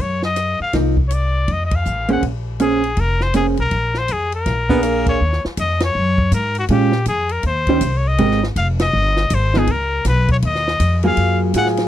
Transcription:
0.00 upright bass F#2, muted trumpet C#5
0.22 muted trumpet D#5, snare
0.36 cross-stick, hi-hat pedal, ride
0.60 muted trumpet F5, muted upright bass stroke
0.73 upright bass C2, hollow-body jazz guitar F3 A#3 D#4, kick, snare, ride
0.97 kick
1.08 muted trumpet C#5, hi-hat pedal, ride
1.13 muted trumpet D5
1.48 upright bass F2, kick, ride
1.52 muted trumpet D#5
1.66 muted trumpet D#5
1.71 kick, ride
1.75 muted trumpet F5
1.85 upright bass A1, hi-hat pedal
2.09 hollow-body jazz guitar A#3 C#4 G#4 C5, muted trumpet F#5, ride
2.23 upright bass A#1, kick, ride
2.60 hollow-body jazz guitar A#3 C#4 G#4 C5, muted trumpet G#4, hi-hat pedal, ride
2.84 ride
2.97 upright bass F1, muted trumpet A#4, kick, ride
3.20 muted trumpet C5, snare
3.34 hollow-body jazz guitar A#3 C#4 G#4 C5, muted trumpet G#4, cross-stick, hi-hat pedal, ride
3.57 upright bass B1, muted trumpet A#4, ride
3.71 upright bass A#1, kick, ride
3.94 muted trumpet C5, snare
4.08 upright bass F2, hi-hat pedal, ride
4.12 muted trumpet G#4
4.32 muted trumpet A#4, ride
4.46 upright bass A#1, kick, snare, ride
4.69 hollow-body jazz guitar A#3 D4 G#4, baritone saxophone B3, kick
4.83 baritone saxophone A#3, cross-stick, hi-hat pedal, ride
5.06 muted trumpet C#5, kick, ride
5.21 upright bass D#2
5.33 snare
5.45 muted upright bass stroke, snare
5.57 upright bass F2, muted trumpet D#5, kick, hi-hat pedal, ride
5.80 snare, ride
5.84 muted trumpet C#5
5.95 upright bass F#2
6.18 kick
6.32 upright bass G#2, muted trumpet A#4, kick, hi-hat pedal, ride
6.55 ride
6.59 muted trumpet F#4
6.68 upright bass A#2, hollow-body jazz guitar G#3 C#4 F4, muted trumpet G4, kick, ride
6.92 snare
7.06 upright bass F2, muted trumpet G#4, kick, hi-hat pedal, ride
7.29 muted trumpet A#4, ride
7.43 upright bass D#2, muted trumpet C5, kick, ride
7.67 hollow-body jazz guitar D#3 C#4 G4 C5, kick, ride
7.81 upright bass C2, kick, hi-hat pedal, ride
7.97 muted trumpet C#5
8.08 muted trumpet D#5
8.18 upright bass G#1, hollow-body jazz guitar G#3 C4 G4 A#4, kick, ride
8.31 snare
8.43 snare
8.56 upright bass F1, muted trumpet F5, kick, hi-hat pedal, ride
8.80 muted trumpet D#5, snare, ride
8.93 upright bass G1
9.17 snare
9.30 upright bass G#1, kick, hi-hat pedal, ride
9.34 muted trumpet C5
9.54 hollow-body jazz guitar F3 B3 D#4, snare
9.58 muted trumpet G#4
9.67 upright bass C#2, muted trumpet A#4, kick, ride
10.05 upright bass B1, muted trumpet B4, kick, snare, hi-hat pedal, ride
10.28 muted trumpet C#5, kick, ride
10.42 upright bass D#2, kick, ride
10.47 muted trumpet D#5
10.55 snare
10.68 snare
10.80 upright bass F2, kick, hi-hat pedal, ride
11.03 hollow-body jazz guitar F#3 A#3 F4 G#4, muted trumpet F5, ride
11.17 upright bass F#2, kick, ride
11.54 upright bass A2, hollow-body jazz guitar F#3 F4 G#4, muted trumpet F#5, kick, hi-hat pedal, ride
11.66 snare
11.77 snare, ride

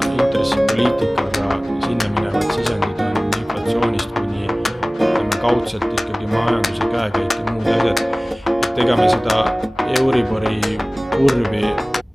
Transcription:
Already playing: nylon-string guitar C#3
0.02 nylon-string guitar C#3 F3 G#3 C#4 F4 C#5, clap
0.19 nylon-string guitar C#5
0.35 nylon-string guitar C#3 F3 G#3 C#4 F4 C5
0.52 nylon-string guitar G#3
0.57 nylon-string guitar C#5
0.68 nylon-string guitar C#4, muted nylon-string guitar stroke, clap
0.78 nylon-string guitar C5
0.84 nylon-string guitar G#3 C#4 F4
1.01 nylon-string guitar C#3 A#4, muted nylon-string guitar stroke
1.18 nylon-string guitar F3 G#3 C#4 F4 G#4
1.22 nylon-string guitar F3 G#3 C#4 F4
1.26 nylon-string guitar F3 G#3 F4
1.30 nylon-string guitar C#3 C#4 F4 G#4, clap
1.35 nylon-string guitar F3 G#3 C#4 F4
1.51 clap
1.67 nylon-string guitar C#3 F3 G#3 C#4 F4
1.84 nylon-string guitar F3
2.00 nylon-string guitar C3, muted nylon-string guitar stroke, clap
2.17 nylon-string guitar C#3 G#3 C#4 F4
2.33 nylon-string guitar D#3 A#3 D#4 F#4
2.41 nylon-string guitar G#4
2.50 nylon-string guitar A#3 D#4 F#4
2.58 nylon-string guitar A#4
2.65 nylon-string guitar G#4, muted nylon-string guitar stroke, clap
2.83 nylon-string guitar A#3 D#4 F#4
2.99 nylon-string guitar D#3 A#3 D#4 F#4
3.15 nylon-string guitar A#3 D#4 F#4 G#4
3.32 nylon-string guitar F#4, muted nylon-string guitar stroke, clap
3.49 nylon-string guitar A#3 D#4 F#4
3.57 nylon-string guitar G#4
3.65 nylon-string guitar A#2 D3 A#3 D4 F4 A#4
3.82 nylon-string guitar A#3 D4 F4
3.99 nylon-string guitar D4, muted nylon-string guitar stroke, clap
4.15 nylon-string guitar A#3 D4 F4
4.32 nylon-string guitar A#2 D3 A#3 D4 F4
4.49 nylon-string guitar F3 A#3 D4 F4
4.66 nylon-string guitar B2, muted nylon-string guitar stroke, clap
4.82 nylon-string guitar D3 A#3 D4 F4
4.99 nylon-string guitar D#3 F#3 A#3 D#4 F4
5.16 nylon-string guitar A#3 D#4 F4
5.32 nylon-string guitar F#3 A#3 D#4 F4, clap
5.49 nylon-string guitar A#3 D#4 F4
5.65 muted nylon-string guitar stroke
5.82 nylon-string guitar A#3 D#4 F4
5.98 clap
6.31 nylon-string guitar A#2 D#3 A#3 D#4 F4
6.48 nylon-string guitar A#3 D#4 F4
6.64 nylon-string guitar D#3 A#3 D#4 F4, clap
6.81 nylon-string guitar A#3 D#4 F4
6.98 muted nylon-string guitar stroke
7.14 nylon-string guitar A#3 D#4 F4
7.31 clap
7.64 nylon-string guitar C#3 F3 A#3 C#4 F4
7.81 nylon-string guitar A#3 C#4 F4
7.97 nylon-string guitar F3 A#3 C#4 F4, clap
8.31 muted nylon-string guitar stroke
8.46 nylon-string guitar A#3 C#4 F4
8.63 clap
8.80 nylon-string guitar A#3 C#4 F4
8.96 nylon-string guitar B2 F#3 B3 D#4 F#4
9.13 nylon-string guitar B3 D#4 F#4
9.29 nylon-string guitar F#3 B3 D#4 F#4, clap
9.62 muted nylon-string guitar stroke
9.79 nylon-string guitar B3 D#4 F#4
9.96 clap
10.12 nylon-string guitar B3 D#4 F#4
10.29 nylon-string guitar F#2 C#3 F#3 A#3 C#4 F#4
10.45 nylon-string guitar F#3 A#3 C#4 F#4 G#4
10.62 nylon-string guitar A#4, muted nylon-string guitar stroke, clap
10.78 nylon-string guitar F#3 A#3 C#4 F#4 G#4, clap
10.95 nylon-string guitar F#2 C#3 F#3 A#3 C#4 F#4
11.12 nylon-string guitar F#3 A#3 C#4 F#4 A#4
11.29 nylon-string guitar C#4, muted nylon-string guitar stroke, clap
11.45 nylon-string guitar F#3 A#3 C#4 F#4
11.61 nylon-string guitar B2 D#3 F#3 B3 D#4 F#4 G#4
11.78 nylon-string guitar B3 D#4 F#4
11.94 nylon-string guitar B3, muted nylon-string guitar stroke, clap

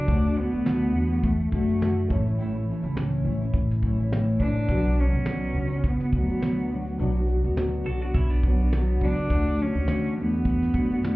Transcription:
Already playing: cello D4
0.06 upright bass D2, steel-string acoustic guitar D3 A3 D4 F#4, felt piano A3 D4 F#4 C#5, kick, shaker
0.17 felt piano D5
0.24 steel-string acoustic guitar A3 D4 F#4, shaker
0.37 steel-string acoustic guitar D3 A3 D4 F#4, cello B3, shaker
0.53 upright bass D2, steel-string acoustic guitar A3 D4 F#4, shaker
0.65 steel-string acoustic guitar D3 A3 D4 F#4, snare, shaker
0.81 shaker
0.94 upright bass E2, steel-string acoustic guitar D3 A3 D4 F#4, shaker
1.10 steel-string acoustic guitar A3 D4 F#4, shaker
1.24 cello A3, kick, shaker
1.40 shaker
1.52 upright bass F#2, steel-string acoustic guitar D3 A3 D4 F#4, cello A3, kick
1.68 steel-string acoustic guitar A3 D4 F#4, shaker
1.80 steel-string acoustic guitar D3 A3 D4 F#4, snare, shaker
1.98 shaker
2.08 upright bass A1, steel-string acoustic guitar E3 A3 C#4 E4, cello E3, felt piano A3 C#4 E4 C#5, kick, shaker
2.25 steel-string acoustic guitar A3 C#4 E4, shaker
2.38 steel-string acoustic guitar A2 E3 A3 C#4 E4, shaker
2.55 steel-string acoustic guitar A3 C#4 E4, shaker
2.68 steel-string acoustic guitar E3 A3 C#4 E4
2.81 upright bass C#2, steel-string acoustic guitar A3 C#4 E4, shaker
2.95 steel-string acoustic guitar A2 E3 A3 C#4 E4, snare, shaker
3.12 shaker
3.25 upright bass A1, steel-string acoustic guitar E3 A3 C#4 E4
3.40 steel-string acoustic guitar A3 C#4 E4, shaker
3.54 upright bass A1, kick, shaker
3.71 snare, shaker
3.83 steel-string acoustic guitar E3 A3 C#4 E4, kick
3.99 steel-string acoustic guitar A3 C#4 E4, shaker
4.12 steel-string acoustic guitar A2 E3 A3 C#4 E4, snare, shaker
4.28 shaker
4.40 upright bass A1, steel-string acoustic guitar E3 A3 C#4 E4, felt piano A3 C#4 E4 B4, cello D4, kick
4.56 shaker
4.67 upright bass B1, steel-string acoustic guitar B2 F#3 B3, felt piano B3 F#4 B4, kick, shaker
4.71 steel-string acoustic guitar D4 F#4
4.84 steel-string acoustic guitar B3 D4 F#4, shaker
4.99 steel-string acoustic guitar F#3 B3 D4 F#4, cello C#4
5.13 upright bass B1, steel-string acoustic guitar B3 D4 F#4, shaker
5.26 steel-string acoustic guitar B2 F#3 B3 D4 F#4, snare, shaker
5.42 shaker
5.55 upright bass C#2, steel-string acoustic guitar F#3 B3 D4 F#4, shaker
5.71 steel-string acoustic guitar B3 D4 F#4, shaker
5.84 cello B3, kick, shaker
6.00 snare, shaker
6.12 upright bass D2, steel-string acoustic guitar F#3 B3 D4 F#4, kick
6.17 cello B3
6.28 steel-string acoustic guitar B3 D4 F#4, shaker
6.41 steel-string acoustic guitar B2 F#3 B3 D4 F#4, snare, shaker
6.58 shaker
6.69 steel-string acoustic guitar F#3 B3 D4 F#4, shaker
6.75 cello F#3
6.86 steel-string acoustic guitar B3 D4 F#4, shaker
6.98 upright bass B1, steel-string acoustic guitar B2 F#3 B3 D4 F#4, felt piano B3 D4 F#4 D5, shaker
7.15 steel-string acoustic guitar B3 D4 F#4, shaker
7.26 steel-string acoustic guitar F#3 B3 D4 F#4, shaker
7.44 upright bass D2, steel-string acoustic guitar B3 D4 F#4, shaker
7.56 steel-string acoustic guitar B2 F#3 B3 D4 F#4, snare, shaker
7.73 shaker
7.86 upright bass B1, steel-string acoustic guitar F#3 B3 D4 F#4, clean electric guitar F#4 A4, shaker
8.02 steel-string acoustic guitar B3 D4 F#4, clean electric guitar D4 F#4, shaker
8.14 upright bass B1, clean electric guitar C#4 E4, kick, shaker
8.30 clean electric guitar B3 D4, shaker
8.43 steel-string acoustic guitar F#3 B3 D4 F#4, kick
8.59 steel-string acoustic guitar B3 D4 F#4, shaker
8.72 steel-string acoustic guitar B2 F#3 B3 D4 F#4, snare, shaker
8.88 shaker
9.01 upright bass C#2, steel-string acoustic guitar F#3 B3 D4 F#4, felt piano B3 D4 F#4 D5, cello D4, kick
9.17 steel-string acoustic guitar B3 D4, shaker
9.29 upright bass D2, steel-string acoustic guitar D3 A3 D4 F#4, felt piano A3 E4, kick, shaker
9.33 felt piano F#5
9.38 felt piano F#4
9.45 steel-string acoustic guitar A3 D4 F#4, shaker
9.58 steel-string acoustic guitar D3 A3 D4 F#4, cello C#4, shaker
9.75 upright bass D2, steel-string acoustic guitar A3 D4 F#4, shaker
9.88 steel-string acoustic guitar D3 A3 D4 F#4, snare, shaker
10.03 shaker
10.15 upright bass E2, steel-string acoustic guitar D3 A3 D4 F#4, cello B3, shaker
10.33 steel-string acoustic guitar A3 D4 F#4, shaker
10.45 kick, shaker
10.62 snare, shaker
10.74 upright bass F#2, steel-string acoustic guitar D3 A3 D4 F#4, kick, shaker
10.90 steel-string acoustic guitar A3 D4 F#4, shaker
11.02 steel-string acoustic guitar D3 A3 D4 F#4, snare, shaker

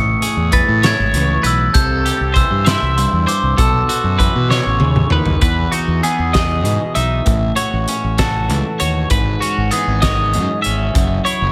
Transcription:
Already playing: fingered electric bass A1, clean electric guitar A2 E3, glockenspiel C#7
0.22 clean electric guitar G#4, closed hi-hat
0.36 fingered electric bass E2
0.52 clean electric guitar E3 B4, glockenspiel A6, kick, closed hi-hat
0.68 fingered electric bass A2
0.83 clean electric guitar E4 C#5, glockenspiel G#6, snare, closed hi-hat
0.99 fingered electric bass G#1
1.13 fingered electric bass C#2, clean electric guitar E3, closed hi-hat
1.43 fingered electric bass B1, clean electric guitar B4, glockenspiel E6, closed hi-hat
1.73 fingered electric bass C2, clean electric guitar C3 A4, glockenspiel G6, kick, closed hi-hat
2.05 clean electric guitar G4, closed hi-hat
2.21 fingered electric bass C2
2.34 clean electric guitar E3 C5, glockenspiel E6, kick, closed hi-hat
2.51 fingered electric bass G2
2.65 clean electric guitar E4 E5, glockenspiel C6, snare, closed hi-hat
2.82 fingered electric bass C2
2.97 clean electric guitar G2, glockenspiel C6, closed hi-hat
3.13 fingered electric bass E2
3.27 clean electric guitar C5, glockenspiel D6, closed hi-hat
3.43 fingered electric bass C2
3.57 fingered electric bass B1, clean electric guitar B2 A4, glockenspiel E6, kick, closed hi-hat
3.89 clean electric guitar F#4, closed hi-hat
4.04 fingered electric bass F#2
4.19 clean electric guitar E3 B4, kick, closed hi-hat
4.35 fingered electric bass B2
4.49 clean electric guitar B2 C#5, snare
4.66 fingered electric bass A1
4.80 fingered electric bass D#2, clean electric guitar C#3, high tom
4.96 mid tom
5.10 fingered electric bass D#2, clean electric guitar D#3 B4, mid tom
5.26 floor tom
5.41 fingered electric bass E2, clean electric guitar E2 B4, kick, closed hi-hat
5.72 clean electric guitar D#4 F#4, closed hi-hat
5.88 fingered electric bass E2
6.03 clean electric guitar E3 B3 G#4, closed hi-hat
6.19 fingered electric bass E2
6.33 clean electric guitar G#4 D#5, kick, snare, closed hi-hat
6.64 fingered electric bass G#2, clean electric guitar B2, closed hi-hat
6.95 fingered electric bass B1, clean electric guitar D#4 E5, closed hi-hat
7.26 fingered electric bass A1, clean electric guitar A2, kick, closed hi-hat
7.56 clean electric guitar F#4 C#5, closed hi-hat
7.73 fingered electric bass A1
7.88 clean electric guitar C#4, closed hi-hat
8.04 fingered electric bass A1
8.18 clean electric guitar F#4 A4, kick, snare, closed hi-hat
8.49 fingered electric bass C#2, clean electric guitar E3, closed hi-hat
8.80 fingered electric bass D#2, clean electric guitar F#4 C#5, closed hi-hat
9.10 fingered electric bass G#1, clean electric guitar G#2 B4, kick, closed hi-hat
9.41 clean electric guitar C#4 F#4, closed hi-hat
9.58 fingered electric bass G#1
9.71 clean electric guitar E3 B3 G#4, closed hi-hat
9.87 fingered electric bass G#1
10.02 clean electric guitar C#5 D#5, kick, snare, closed hi-hat
10.34 fingered electric bass F#2, clean electric guitar G#2, closed hi-hat
10.62 fingered electric bass G#1, clean electric guitar C#4 E5, closed hi-hat
10.94 fingered electric bass F#1, clean electric guitar F#2, kick, closed hi-hat
11.25 clean electric guitar E4 C#5, closed hi-hat
11.42 fingered electric bass F#1

